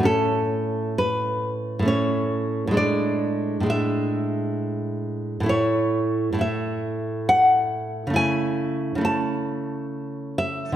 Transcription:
\new Staff \with { instrumentName = "Nylon-string guitar" } { \time 3/4 \key a \major \tempo 4 = 67 << { a'4 b'4 cis''4 | d''4 e''2 | cis''4 e''4 fis''4 | gis''4 a''4. e''8 | } \\ { <a, a cis'>2 <a, a cis'>4 | <a, gis d'>4 <a, gis d'>2 | <a, a e'>4 <a, a e'>2 | <cis a e'>4 <cis a e'>2 | } >> }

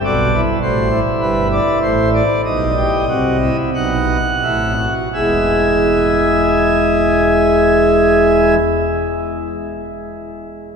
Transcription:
<<
  \new Staff \with { instrumentName = "Pipe organ" } { \time 4/4 \key b \phrygian \tempo 4 = 42 << { d''8 c''8 b'16 d''16 c''16 d''16 dis''4 fis''4 | <e gis e''>1 | } \\ { fis'16 e'16 fis'16 e'4~ e'16 dis'16 g'16 fis'16 e'16 dis'8 e'16 fis'16 | gis'1 | } >> }
  \new Staff \with { instrumentName = "Pipe organ" } { \clef bass \time 4/4 \key b \phrygian <b,, b,>8 <a,, a,>8 <g,, g,>8 <a,, a,>8 <b,, b,>8 <c, c>8 <b,, b,>8 <a,, a,>8 | <e,, e,>1 | }
>>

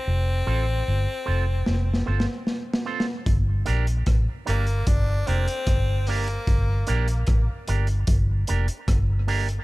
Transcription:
<<
  \new Staff \with { instrumentName = "Clean electric guitar" } { \time 4/4 \key g \minor \tempo 4 = 75 r8 <c' f' a' c''>8 r8 <c' f' a' c''>8 r8 <c' f' a' c''>8 r8 <c' f' a' c''>8 | r8 <bes d' g' bes'>8 r8 <bes d' g' bes'>8 r8 <bes d' g' bes'>8 r8 <bes d' g' bes'>8 | r8 <bes d' g' bes'>8 r8 <bes d' g' bes'>8 r8 <bes d' g' bes'>8 r8 <bes d' g' bes'>8 | }
  \new Staff \with { instrumentName = "Tenor saxophone" } { \time 4/4 \key g \minor c'2. r4 | r4. bes8 d'8 c'4 bes8~ | bes4 r2. | }
  \new Staff \with { instrumentName = "Fingered electric bass" } { \clef bass \time 4/4 \key g \minor f,,8 a,,8 g,,16 r16 f,,8 f,,8 g,,16 r4 r16 | g,,8 bes,,8 a,,16 r16 g,,8 g,,8 f,,16 r16 g,,4 | g,,8 bes,,8 a,,16 r16 g,,8 g,,8 f,,16 r16 g,,4 | }
  \new DrumStaff \with { instrumentName = "Drums" } \drummode { \time 4/4 r4 r4 \tuplet 3/2 { sn8 sn8 sn8 sn8 sn8 sn8 } | <hh bd>8 hh16 hh16 <hh bd ss>8 hh16 hh16 <hh bd>8 hh16 hh16 <hh bd ss>8 hho16 hh16 | <hh bd>8 hh16 hh16 <hh bd ss>8 hh16 hh16 <hh bd>8 hh16 hh16 <hh bd ss>8 hho16 hh16 | }
>>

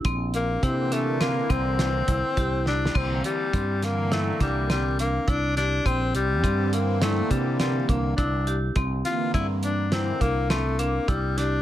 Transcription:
<<
  \new Staff \with { instrumentName = "Vibraphone" } { \time 5/4 \key c \mixolydian \tempo 4 = 103 d'1 e'4 | r1 r4 | r1 r4 | r1 r4 | }
  \new Staff \with { instrumentName = "Marimba" } { \time 5/4 \key c \mixolydian c'4 e'8 d'8 c'8 c'4 e'8 g'8 e'8 | c'4 c'4 e'8 d'8 c'8 d'8 e'8 g'8 | c'4 c'4 e'8 d'8 c'8 d'8 e'8 g'8 | c'4 c'4 e'8 d'8 c'8 d'8 e'8 g'8 | }
  \new Staff \with { instrumentName = "Tenor saxophone" } { \time 5/4 \key c \mixolydian r8 bes8 c'8 a8 bes8 c'2 d'8 | c'8 g4 bes8 a8 g8 g8 bes8 d'8 d'8 | c'8 g4 bes8 a8 g8 g8 bes8 d'8. r16 | r8 f'8 e'8 d'8 c'8 bes8 a8 bes8 g8 d'8 | }
  \new Staff \with { instrumentName = "Analog synth pad" } { \clef bass \time 5/4 \key c \mixolydian r4 <d e bes>4 <d e bes>4. r4. | <d e bes>8 r4 <d e bes>4. r2 | r4 <d e c'>4 <d e bes>4. r4. | r8 <d e bes>8 r4 <d e bes>8 r2 r8 | }
  \new Staff \with { instrumentName = "Fretless electric bass" } { \clef bass \time 5/4 \key c \mixolydian bes,,4 c4. c,4 c,16 r16 c,4 | c,8 r8 g,4. c,4. c,4 | bes,,8 c,8 g,4. c4 c,8 c,4 | c,8 r8 g,4. c,4. c,4 | }
  \new DrumStaff \with { instrumentName = "Drums" } \drummode { \time 5/4 <hh bd>8 hh8 <hh bd>8 <hh sn>8 <hh sn>8 <hh bd>8 <hh sn>8 <hh bd>8 \tuplet 3/2 { <hh bd>16 r16 r16 sn16 r16 sn16 } | <cymc bd>8 hh8 <hh bd>8 <hh sn>8 <hh sn>8 <hh bd sn>8 <hh sn>8 hh8 <hh bd>8 <hh sn>8 | <hh bd>8 hh8 <hh bd>8 hh8 <hh sn>8 <hh bd>8 <hh sn>8 <hh bd>8 <hh bd>8 hh8 | <hh bd>8 <hh sn>8 <hh bd>8 hh8 <hh sn>8 <hh bd>8 <hh sn>8 hh8 <hh bd>8 <hh sn>8 | }
>>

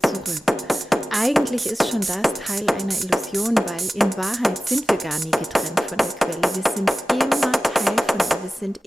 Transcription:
\new DrumStaff \with { instrumentName = "Drums" } \drummode { \time 4/4 \tempo 4 = 136 <hh bd>16 hh16 hho16 hh16 <hh bd>16 hh16 <hho bd>16 hh16 <hh bd>16 hh16 hho16 hh16 <hh bd>16 hh16 hho16 hh16 | <hh bd>16 hh16 hho16 hh16 <hh bd>16 hh16 hho16 hh16 <hh bd>16 hh16 hho16 hh16 <hh bd>16 hh16 hho16 hh16 | <hh bd>16 hh16 hho16 hh16 <hh bd>16 hh16 hho16 hh16 <hh bd>16 hh16 hho16 hh16 <hh bd>16 hh16 hho16 hh16 | <hh bd>16 hh16 <hho bd>16 hh16 <hh bd>16 hh16 <hho bd>16 hh16 <hh bd>16 hh16 <hho bd>16 hh16 <hh bd>16 hh16 <hho bd>16 hh16 |
<hh bd>16 <hh bd>16 <hho bd>16 <hh bd>16 <hh bd>16 <hh bd>16 <hho bd>16 <hh bd>16 <hh bd>16 <hh bd>16 <hho bd>16 <hh bd>16 r4 | }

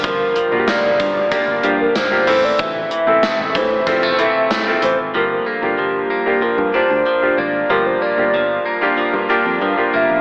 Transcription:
<<
  \new Staff \with { instrumentName = "Soft synth lead" } { \time 4/4 \key g \dorian \tempo 4 = 94 bes'4 d''4 r8. bes'16 r8. d''16 | e''4. c''8 c''8 e''4 c''8 | bes'16 bes'16 a'8 g'4 bes'8 c''4 d''8 | bes'16 c''16 d''2 r4 e''8 | }
  \new Staff \with { instrumentName = "Grand piano" } { \time 4/4 \key g \dorian <bes d' f' g'>8. <bes d' f' fis' g'>4~ <bes d' f' fis' g'>16 <bes d' f' g'>8 <bes d' f' g'>8. <bes d' f' g'>16 <c' e' a'>8~ | <c' e' a'>8. <c' e' a'>4~ <c' e' a'>16 <c' e' f' a'>8 <c' e' a'>8. <c' e' f' a'>8. | <bes d' f' g'>8. <bes d' f' g'>4 <bes d' f' g'>8. <bes d' f' g'>8. <bes d' f' g'>8. | <bes d' f' g'>8. <bes d' f' g'>4 <bes d' f' g'>8. <bes d' f' g'>8. <bes d' f' g'>8. | }
  \new Staff \with { instrumentName = "Grand piano" } { \clef bass \time 4/4 \key g \dorian g,4 r2 r8 a,8~ | a,4 r2. | g,4. r2 r8 | g,4. r2 r8 | }
  \new Staff \with { instrumentName = "Analog synth pad" } { \time 4/4 \key g \dorian <d g bes f'>2.~ <d g bes f'>8 <c a e''>8~ | <c a e''>1 | <g bes d' f'>1~ | <g bes d' f'>1 | }
  \new Staff \with { instrumentName = "Clean electric guitar" } { \clef bass \time 4/4 \key g \dorian f8 f8 bes8 f8 bes8 f8 bes8 e8 | e8 e8 a8 e8 g16 a16 e8 a8 e8 | f8 bes8 f8 bes8 f8 d'8 f8 bes8 | f8 bes8 f8 bes8 f8 d'8 f8 bes8 | }
  \new Staff \with { instrumentName = "Picked electric bass" } { \clef bass \time 4/4 \key g \dorian g,,8. bes,,16 r16 g,,16 g,8 r16 g,,16 g,8 g,,8 a,,8 | a,,8 r16 a,,16 r16 a,,16 a,8 f,8 r8 a,16 r16 a,,16 gis,,16 | g,,8 r16 g,,16 g,,8 r8. g,16 r16 d,16 r8 gis,,8 | g,,8 r16 g,,16 g,,8 r8. g,16 r16 f,16 g,16 r16 g,,16 b,,16 | }
  \new DrumStaff \with { instrumentName = "Drums" } \drummode { \time 4/4 <hh bd>8 hh8 <hh sn tamb>8 <hh bd>8 <hh bd>8 hh8 <hh sn tamb>8 hho8 | <hh bd>8 hh8 <hh sn tamb>8 <hh bd>8 <hh bd>8 hh8 <hh sn tamb>8 hh8 | r4 r4 r4 r4 | r4 r4 r4 r4 | }
>>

